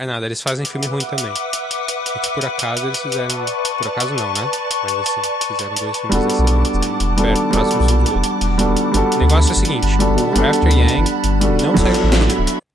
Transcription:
0.47 B4 E5 F#5 D6, closed hi-hat
0.65 closed hi-hat
0.83 closed hi-hat
1.00 closed hi-hat
1.18 closed hi-hat
1.36 closed hi-hat
1.53 closed hi-hat
1.71 closed hi-hat
1.88 closed hi-hat
2.06 closed hi-hat
2.24 closed hi-hat
2.41 closed hi-hat
2.59 closed hi-hat
2.77 closed hi-hat
2.94 closed hi-hat
3.12 D5 A5 C#6, closed hi-hat
3.30 closed hi-hat
3.47 closed hi-hat
3.65 closed hi-hat
3.83 closed hi-hat
4.00 closed hi-hat
4.18 closed hi-hat
4.35 closed hi-hat
4.53 closed hi-hat
4.71 closed hi-hat
4.88 closed hi-hat
5.06 closed hi-hat
5.24 closed hi-hat
5.41 closed hi-hat
5.59 closed hi-hat
5.76 closed hi-hat
5.94 closed hi-hat
6.09 E1 G3 B3 D4 F#5 A5 D6, closed hi-hat
6.13 F#4 A4
6.30 closed hi-hat
6.39 B1
6.47 closed hi-hat
6.65 closed hi-hat
6.74 E1
6.83 closed hi-hat
7.00 E1, closed hi-hat
7.16 G3 B3 D4 F#4 A4, closed hi-hat
7.27 E1
7.36 closed hi-hat
7.50 E1 G3 B3 D4, closed hi-hat
7.54 F#4 A4
7.71 closed hi-hat
7.80 B1
7.88 closed hi-hat
8.06 closed hi-hat
8.15 E1
8.24 closed hi-hat
8.41 E1, closed hi-hat
8.58 G3 B3 D4 F#4 A4, closed hi-hat
8.68 E1
8.77 closed hi-hat
8.92 G1 G3 B3 D4 F#4 A5 B5, closed hi-hat
8.97 A4
9.12 closed hi-hat
9.21 D2
9.30 closed hi-hat
9.47 closed hi-hat
9.56 G1
9.65 closed hi-hat
9.83 G1, closed hi-hat
9.99 G3 B3 D4 F#4 A4, closed hi-hat
10.09 G1
10.18 closed hi-hat
10.33 G1 G3 B3 D4 F#4, closed hi-hat
10.38 A4
10.53 closed hi-hat
10.62 D2
10.71 closed hi-hat
10.88 closed hi-hat
10.98 G1
11.06 closed hi-hat
11.24 G1, closed hi-hat
11.40 G3 B3 D4 F#4 A4, closed hi-hat
11.51 D1
11.59 closed hi-hat
11.74 D1 F#3 B3 D4 F#4 E5 B5, kick, closed hi-hat, crash
11.78 E4 A4
11.86 closed hi-hat
11.94 closed hi-hat
12.04 A1
12.12 snare, closed hi-hat
12.21 snare
12.30 closed hi-hat
12.39 D1
12.47 closed hi-hat

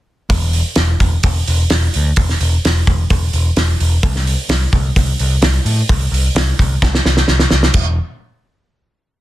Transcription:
0.30 E1, kick, open hi-hat
0.53 open hi-hat
0.76 E1, snare, open hi-hat
1.00 E1, kick, open hi-hat
1.23 E1, kick, open hi-hat
1.48 E1, open hi-hat
1.70 E1, snare, open hi-hat
1.94 D2, open hi-hat
2.16 E1, kick, open hi-hat
2.29 snare
2.41 E1, open hi-hat
2.65 E1, snare, open hi-hat
2.87 E1, kick, open hi-hat
3.10 E1, kick, open hi-hat
3.33 E1, open hi-hat
3.56 E1, snare, open hi-hat
3.80 E1, open hi-hat
4.03 C2, kick, open hi-hat
4.16 snare
4.27 open hi-hat
4.49 C2, snare, open hi-hat
4.73 C2, kick, open hi-hat
4.96 C2, kick, open hi-hat
5.19 C2, open hi-hat
5.42 C2, snare, open hi-hat
5.65 A2, open hi-hat
5.89 C2, kick, open hi-hat
6.12 C2, open hi-hat
6.35 C2, snare, open hi-hat
6.59 C2, kick, open hi-hat
6.82 C2, kick, snare
6.95 snare
7.05 C2, snare
7.17 snare
7.28 C2, snare
7.39 snare
7.50 C2, snare
7.63 snare
7.74 E1, kick, crash

